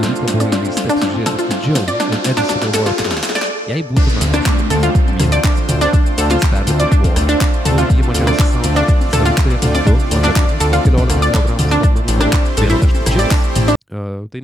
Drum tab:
CC |--------------------------------|--------------------------------|x-------------------------------|--------------------------------|
HH |x---o-x-x---o-x-x---o-x-x---o-x-|x---o-x-x---o-x-x-o-o-x---------|x---o-x-x---o-x-x---o-x-x---o-x-|x---o-x-x---o-x-x-o-o-x-x---o-x-|
SH |x-x-x-x-x-x-x-x-x---x-x-x---x-x-|x-x-x-x-x-x-x-x-x---x-x---------|x-x-x-x-x-x-x-x-x-x-x-x-x-x-x-x-|x-x-x-x-x-x-x-x-x-x-x-x-x-x-x-x-|
CP |--------------------------------|--------------------------------|--------x---------------x-------|------x-x---------------x-------|
SD |o---o---o---o---o---o---o---o---|o-o-o-o-o-o-o-o-oooooooo--------|------r-------------r-----------|--------------------r-----------|
T2 |--------------------o-------o---|--------------o-----------------|--------------------o-------o---|----------------------------o---|
CG |------o-----o-----o-----o-----o-|------o-----o-----o-------------|------o-----o-----o-----o-----o-|------o-----------o-----o-----o-|
BD |--------------------------------|--------------------------------|o-------o-------o-------o-------|o-------o-------o-o-----o-------|

CC |--------------------------------|--------------------------------|--------------------------------|
HH |x---o-x-x---o-x-x---o-x-x---o-x-|x---o-x-----o-x-x-o-o-x-x---o-x-|x---o-x-x---o-x-x---o-x-x---o-x-|
SH |x-x-x-x-x-x-x-x-x-x-x-x-x-x-x-x-|x-x-x-x-x-x-x-x-x-x-x-x-x-x-x-x-|x-x-x-x-x-x-x-x-x-x-x-x-x-x-x-x-|
CP |--------x---------------x-------|------x-x---------------x-------|--------x---------------x-------|
SD |------r-------------r-----------|--------------------r-----------|------r-------------r-----------|
T2 |--------------------o-------o---|------------------o---------o---|--------------------o-------o---|
CG |------o-----o-----o-----o-----o-|------o-----------o-----o-----o-|------o-----o-----o-----o-----o-|
BD |o-------o-------o-------o-------|o-------o-------o-o-----o-------|o-------o-------o-------o-------|